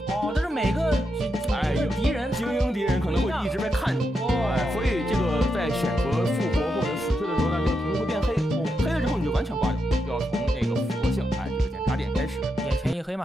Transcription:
Already playing: fingered electric bass A#1, clean electric guitar C5
0.08 snare, low agogo, shekere
0.22 steel-string acoustic guitar D4, clean electric guitar A#4, shekere
0.35 kick, shekere
0.50 clean electric guitar A4
0.63 fingered electric bass A#1, steel-string acoustic guitar C4, snare, low agogo, shekere
0.78 clean electric guitar A#4, shekere
0.92 steel-string acoustic guitar C4, clean electric guitar C5, kick, snare, low agogo, shekere
1.07 clean electric guitar A#4
1.20 clean electric guitar D5, snare, shekere
1.33 steel-string acoustic guitar A#3, snare, low agogo, shekere
1.48 clean electric guitar C5, kick, shekere
1.62 fingered electric bass A#1, clean electric guitar A#4, snare
1.76 steel-string acoustic guitar C4, clean electric guitar D5, shekere
1.90 clean electric guitar A#4, snare, low agogo
2.04 fingered electric bass C2, steel-string acoustic guitar C4, clean electric guitar D5, kick, shekere
2.19 clean electric guitar C5
2.32 snare, low agogo, shekere
2.46 steel-string acoustic guitar D4, clean electric guitar D5, shekere
2.60 kick, shekere
2.75 clean electric guitar A4
2.88 fingered electric bass C2, steel-string acoustic guitar C4, snare, low agogo, shekere
3.03 clean electric guitar A#4
3.16 steel-string acoustic guitar C4, clean electric guitar C5, kick, snare, low agogo, shekere
3.45 clean electric guitar D5
3.58 steel-string acoustic guitar A#3, snare, low agogo, shekere
3.72 clean electric guitar C5, kick, shekere
3.86 fingered electric bass C3, clean electric guitar A#4, snare
4.00 steel-string acoustic guitar C4, clean electric guitar C5, shekere
4.15 clean electric guitar A4, snare, low agogo, shekere
4.28 fingered electric bass A#1, trombone F3, tenor saxophone C4, steel-string acoustic guitar C4, clean electric guitar A#4, kick, shekere
4.43 clean electric guitar C5
4.56 trombone F3, tenor saxophone C4, snare, low agogo, shekere
4.71 clean electric guitar A#4, muted steel-string acoustic guitar stroke, shekere
4.85 kick, shekere
4.99 clean electric guitar A4
5.13 fingered electric bass A#1, trombone A#3, steel-string acoustic guitar C4, tenor saxophone D4, snare, low agogo, shekere
5.27 clean electric guitar A#4, shekere
5.41 steel-string acoustic guitar C4, clean electric guitar C5, kick, snare, low agogo, shekere
5.56 clean electric guitar A#4
5.69 trombone F3, tenor saxophone A#3, clean electric guitar D5, snare, shekere
5.83 steel-string acoustic guitar A#3, snare, low agogo, shekere
5.97 clean electric guitar C5, kick, shekere
6.11 fingered electric bass A#2, clean electric guitar A#4, snare
6.25 trombone A3, steel-string acoustic guitar C4, tenor saxophone C4, clean electric guitar D5, shekere
6.39 clean electric guitar A#4, snare, low agogo
6.53 fingered electric bass D#2, trombone C4, steel-string acoustic guitar C4, tenor saxophone D#4, clean electric guitar A#4, kick, shekere
6.68 clean electric guitar C5
6.81 trombone D4, tenor saxophone F4, snare, low agogo, shekere
6.96 steel-string acoustic guitar D4, clean electric guitar A#4, shekere
7.10 trombone D#4, tenor saxophone G4, kick, shekere
7.24 clean electric guitar A4
7.38 fingered electric bass D#2, steel-string acoustic guitar C4, snare, low agogo, shekere
7.52 clean electric guitar A#4, shekere
7.66 steel-string acoustic guitar C4, clean electric guitar C5, kick, snare, low agogo, shekere
7.80 clean electric guitar A#4
7.94 clean electric guitar D5, snare, shekere
8.09 snare, low agogo, shekere
8.22 clean electric guitar C5, kick, shekere
8.37 fingered electric bass D#3, clean electric guitar A#4, snare
8.50 steel-string acoustic guitar C4, clean electric guitar D5, shekere
8.65 clean electric guitar C5, snare, low agogo
8.78 fingered electric bass A#1, steel-string acoustic guitar C4, clean electric guitar A#4, kick, snare, shekere
8.95 clean electric guitar C5
9.07 snare, low agogo, shekere
9.21 steel-string acoustic guitar D4, clean electric guitar A#4, shekere
9.35 kick, shekere
9.50 clean electric guitar A4
9.63 fingered electric bass A#1, steel-string acoustic guitar C4, snare, low agogo, shekere
9.77 clean electric guitar A#4, shekere
9.91 steel-string acoustic guitar C4, clean electric guitar C5, kick, snare, low agogo, shekere
10.07 clean electric guitar A#4
10.19 clean electric guitar D5, snare, shekere
10.33 steel-string acoustic guitar A#3, snare, low agogo, shekere
10.48 clean electric guitar C5, kick, shekere
10.61 fingered electric bass A#2, clean electric guitar A#4, snare
10.75 steel-string acoustic guitar C4, clean electric guitar D5, shekere
10.90 clean electric guitar A#4, snare, low agogo
11.03 fingered electric bass C2, steel-string acoustic guitar C4, clean electric guitar A#4, kick, snare, shekere
11.18 clean electric guitar C5
11.32 snare, low agogo, shekere
11.45 steel-string acoustic guitar D4, clean electric guitar A#4, shekere
11.60 kick, snare, shekere
11.73 clean electric guitar A4
11.87 fingered electric bass C2, steel-string acoustic guitar C4, snare, low agogo, shekere
12.01 clean electric guitar A#4, shekere
12.15 steel-string acoustic guitar C4, clean electric guitar C5, kick, snare, low agogo, shekere
12.29 clean electric guitar A#4
12.43 clean electric guitar D5, shekere
12.57 steel-string acoustic guitar A#3, snare, low agogo, shekere
12.71 clean electric guitar C5, kick, shekere
12.85 fingered electric bass C3, clean electric guitar A#4, snare

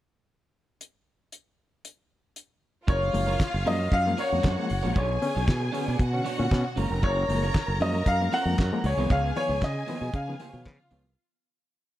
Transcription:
0.81 closed hi-hat
1.32 closed hi-hat
1.85 closed hi-hat
2.36 closed hi-hat
2.87 fingered electric bass F#1, clean electric guitar C#4 F4 A#4 C#5, violin section F4 F5, grand piano C#5, kick, closed hi-hat
3.01 reed electric piano G#3 A#3, muted clean electric guitar stroke
3.13 fingered electric bass F#1, reed electric piano F3 G#3 A#3, muted clean electric guitar stroke, open hi-hat
3.27 clean electric guitar C#4 F4 A#4 C#5
3.39 muted clean electric guitar stroke, kick, snare, clap, closed hi-hat
3.53 fingered electric bass F#1, muted clean electric guitar stroke
3.65 fingered electric bass F#2, reed electric piano F3 G#3 A#3, clean electric guitar C#4 F4 A#4 C#5, grand piano D#5, open hi-hat
3.79 clean electric guitar C#4 F4 A#4 C#5
3.92 fingered electric bass F#2, grand piano F5, muted clean electric guitar stroke, kick, closed hi-hat
4.05 reed electric piano F3 G#3 A#3, muted clean electric guitar stroke
4.17 clean electric guitar C#4 F4 A#4 C#5, violin section F#4 F#5, grand piano C#5, open hi-hat
4.31 fingered electric bass F2, reed electric piano F3 G#3 A#3, muted clean electric guitar stroke
4.43 fingered electric bass F#2, clean electric guitar C#4 F4 A#4 C#5, kick, snare, clap, closed hi-hat
4.57 reed electric piano F3 G#3 A#3, muted clean electric guitar stroke
4.69 fingered electric bass F#1, muted clean electric guitar stroke, open hi-hat
4.83 fingered electric bass A#1, reed electric piano F3 G#3 A#3, clean electric guitar C#4 F4 A#4 C#5
4.95 fingered electric bass B1, reed electric piano B2, clean electric guitar B3 D4 F#4 C#5, violin section G#4 G#5, grand piano C#5, kick, closed hi-hat
5.10 muted clean electric guitar stroke
5.22 reed electric piano D3 B3 C#4, muted clean electric guitar stroke, open hi-hat
5.35 fingered electric bass B1, clean electric guitar B3 D4 F#4 C#5
5.47 reed electric piano B2, fingered electric bass B2, muted clean electric guitar stroke, kick, snare, clap, closed hi-hat
5.60 muted clean electric guitar stroke
5.72 reed electric piano D3 B3 C#4, clean electric guitar B3 D4 F#4 C#5, open hi-hat
5.86 fingered electric bass B2, clean electric guitar B3 D4 F#4 D5, reed electric piano B3 C#4
5.99 fingered electric bass B2, violin section F#4 F#5, muted clean electric guitar stroke, kick, closed hi-hat
6.13 reed electric piano D3 B3 C#4, muted clean electric guitar stroke
6.24 reed electric piano B2, clean electric guitar B3 D4 F#4 C#5, open hi-hat
6.38 fingered electric bass A#2, reed electric piano D3 B3 C#4, muted clean electric guitar stroke
6.51 fingered electric bass B2, reed electric piano B3 C#4, kick, snare, clap, closed hi-hat
6.65 reed electric piano B2, muted clean electric guitar stroke
6.76 fingered electric bass F#1, reed electric piano G#3 A#3, clean electric guitar C#4 F4 A#4 C#5, violin section A#4 A#5, open hi-hat
6.90 fingered electric bass F1, muted clean electric guitar stroke
7.02 fingered electric bass F#1, clean electric guitar C#4 F4 A#4 C#5, grand piano C#5, kick, closed hi-hat
7.16 reed electric piano G#3 A#3, muted clean electric guitar stroke
7.29 fingered electric bass F#1, reed electric piano F3 G#3 A#3, muted clean electric guitar stroke, open hi-hat
7.42 clean electric guitar C#4 F4 A#4 C#5
7.54 muted clean electric guitar stroke, kick, snare, clap, closed hi-hat
7.68 fingered electric bass F#1, muted clean electric guitar stroke
7.80 fingered electric bass F#2, reed electric piano F3 G#3 A#3, clean electric guitar C#4 F4 A#4 C#5, grand piano D#5, open hi-hat
7.94 clean electric guitar C#4 F4 A#4 C#5
8.06 fingered electric bass F#2, grand piano F5, muted clean electric guitar stroke, kick, closed hi-hat
8.21 reed electric piano F3 G#3 A#3, muted clean electric guitar stroke
8.32 clean electric guitar C#4 F4 A#4 C#5, grand piano F#5, open hi-hat
8.46 fingered electric bass F2, reed electric piano F3 G#3 A#3, muted clean electric guitar stroke
8.58 fingered electric bass F#2, clean electric guitar C#4 F4 A#4 C#5, kick, snare, clap, closed hi-hat
8.72 reed electric piano F3 G#3 A#3, muted clean electric guitar stroke
8.83 fingered electric bass C#2, reed electric piano C#3, violin section G#4 G#5, grand piano C#5, muted clean electric guitar stroke, open hi-hat
8.97 fingered electric bass C2, reed electric piano D#3 F3 B3, clean electric guitar B3 F4 G#4 C#5
9.10 fingered electric bass C#2, reed electric piano C#3, clean electric guitar B3 F4 G#4 C#5, grand piano F5, kick, closed hi-hat
9.24 muted clean electric guitar stroke
9.36 reed electric piano D#3 F3 B3, grand piano C#5, muted clean electric guitar stroke, open hi-hat
9.49 fingered electric bass C#2, reed electric piano F3 B3, clean electric guitar B3 F4 G#4 C#5
9.61 fingered electric bass C#3, reed electric piano C#3, grand piano D#5, muted clean electric guitar stroke, kick, snare, clap, closed hi-hat
9.75 muted clean electric guitar stroke
9.87 reed electric piano D#3 F3 B3, clean electric guitar B3 F4 G#4 C#5, open hi-hat
10.01 fingered electric bass B2, reed electric piano F3 B3, clean electric guitar B3 F4 G#4 D#5
10.14 fingered electric bass C#3, grand piano F5, muted clean electric guitar stroke, kick, closed hi-hat
10.28 reed electric piano D#3 F3 B3, muted clean electric guitar stroke
10.40 reed electric piano C#3, clean electric guitar B3 F4 G#4 C#5, open hi-hat
10.52 fingered electric bass B2, reed electric piano D#3 F3 B3, clean electric guitar B3 F4 G#4 C#5
10.65 fingered electric bass C#3, reed electric piano F3 B3, violin section F4 F5, kick, snare, clap, closed hi-hat
10.79 reed electric piano C#3, muted clean electric guitar stroke
10.91 fingered electric bass C#2, reed electric piano F3 B3, clean electric guitar B3 F4 G#4 C#5, open hi-hat
11.04 fingered electric bass C2, muted clean electric guitar stroke

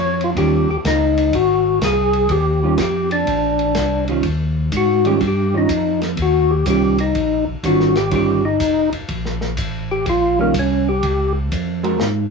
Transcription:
Already playing: tonewheel organ F2 C#5
0.21 tonewheel organ F4, ride
0.36 tonewheel organ D#2 G4, hollow-body jazz guitar D#3 G3 C#4 F4, kick, ride
0.69 tonewheel organ D#2 G4
0.84 tonewheel organ C#2 D#4, kick, snare, hi-hat pedal, ride
1.17 ride
1.33 tonewheel organ G#1 F#4, kick, ride
1.81 tonewheel organ C2 G#4, kick, snare, hi-hat pedal, ride
2.13 ride
2.29 tonewheel organ D#2 G4, kick, ride
2.63 hollow-body jazz guitar D#3 G3 C#4 F4
2.78 tonewheel organ F2 G4, kick, snare, hi-hat pedal, ride
3.11 tonewheel organ D4, ride
3.27 tonewheel organ A#1, kick, ride
3.59 ride
3.75 tonewheel organ C2, kick, snare, hi-hat pedal, ride
4.08 hollow-body jazz guitar D#3 G3 C#4 F4, ride
4.23 tonewheel organ D#2, kick, ride
4.72 tonewheel organ G#2, kick, hi-hat pedal, ride
4.77 tonewheel organ F#4
5.05 hollow-body jazz guitar D#3 G3 C#4 F4, tonewheel organ G4, ride
5.21 tonewheel organ G2, kick, ride
5.28 tonewheel organ G4
5.54 hollow-body jazz guitar D#3 G3 C#4 F4, tonewheel organ D#4
5.69 tonewheel organ F2, kick, hi-hat pedal, ride
6.02 snare, ride
6.17 tonewheel organ D#2, kick, ride
6.22 tonewheel organ F#4
6.51 tonewheel organ G4
6.66 tonewheel organ C2, hollow-body jazz guitar D#3 G3 C#4 F4, kick, hi-hat pedal, ride
6.70 tonewheel organ G4
6.98 tonewheel organ D#4, ride
7.15 tonewheel organ A#1, kick, ride
7.47 tonewheel organ A#1
7.63 tonewheel organ G#1 F#4, hollow-body jazz guitar D#3 G3 C#4 F4, kick, hi-hat pedal, ride
7.80 snare
7.95 tonewheel organ G4, snare, ride
8.11 tonewheel organ G1, hollow-body jazz guitar D#3 G3 C#4 F4, kick, ride
8.16 tonewheel organ G4
8.45 tonewheel organ D#4
8.60 tonewheel organ F1, kick, hi-hat pedal, ride
8.92 tonewheel organ F1, ride
9.08 tonewheel organ A#1, kick, ride
9.25 snare
9.41 snare
9.57 tonewheel organ A1, kick, hi-hat pedal, ride
9.91 tonewheel organ G4
10.06 tonewheel organ A#1 F4, kick, ride
10.39 hollow-body jazz guitar D#3 G3 C#4 F4, tonewheel organ A#3
10.54 tonewheel organ C2, kick, hi-hat pedal, ride
10.59 tonewheel organ C#4
10.89 tonewheel organ G4
11.03 tonewheel organ C#2, kick, ride
11.52 tonewheel organ F2, kick, hi-hat pedal, ride
11.83 hollow-body jazz guitar G#3 C4 F#4 A#4, ride
11.99 tonewheel organ G#2, snare

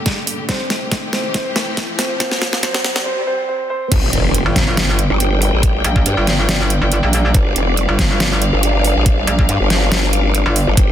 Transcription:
Already playing: string section G2 A#2 D3 G4, grand piano A3 A4, riser
0.06 kick, snare, closed hi-hat
0.27 open hi-hat
0.49 string section F2 C3 A3 G4, grand piano C4 C5, kick, snare, closed hi-hat
0.70 snare, closed hi-hat
0.92 kick, snare, closed hi-hat
1.13 grand piano C4 C5, snare, closed hi-hat
1.34 grand piano C4 C5, kick, snare, closed hi-hat
1.56 snare, closed hi-hat
1.77 kick, snare, closed hi-hat
1.99 grand piano C4 C5, snare, open hi-hat
2.20 grand piano C4 C5, kick, snare, closed hi-hat
2.32 snare
2.42 snare, closed hi-hat
2.53 snare
2.63 grand piano C4 C5, kick, snare, closed hi-hat
2.74 snare
2.85 snare, closed hi-hat
2.96 snare
3.06 grand piano C4 C5
3.27 grand piano C4 C5
3.49 grand piano C4 C5
3.70 grand piano C4 C5
3.92 wobble bass G1, string section G3 D4 D5 G5, kick, closed hi-hat, crash, impact
4.13 wobble bass F1, closed hi-hat
4.34 closed hi-hat
4.46 wobble bass G1
4.56 kick, snare, closed hi-hat
4.77 snare, closed hi-hat
4.99 closed hi-hat
5.10 wobble bass G1
5.20 closed hi-hat
5.42 open hi-hat
5.53 wobble bass A1
5.63 kick, closed hi-hat
5.84 wobble bass A#1, closed hi-hat
5.96 kick
6.06 wobble bass G2, closed hi-hat
6.17 wobble bass G1
6.27 snare, closed hi-hat
6.49 snare, closed hi-hat
6.70 closed hi-hat
6.81 wobble bass G1
6.92 closed hi-hat
7.03 wobble bass A#1
7.13 open hi-hat
7.34 wobble bass G1, kick, closed hi-hat
7.56 wobble bass F1, closed hi-hat
7.77 closed hi-hat
7.89 wobble bass G1
7.99 kick, snare, closed hi-hat
8.20 snare, closed hi-hat
8.42 closed hi-hat
8.53 wobble bass G1
8.63 closed hi-hat
8.85 open hi-hat
8.96 wobble bass A1
9.06 kick, closed hi-hat
9.27 wobble bass A#1, closed hi-hat
9.39 kick
9.49 wobble bass G2, closed hi-hat
9.60 wobble bass G1
9.70 snare, closed hi-hat
9.92 snare, closed hi-hat
10.13 closed hi-hat
10.35 closed hi-hat
10.46 wobble bass G1
10.56 open hi-hat
10.67 wobble bass G1
10.77 wobble bass G1, string section C5 G5, kick, closed hi-hat

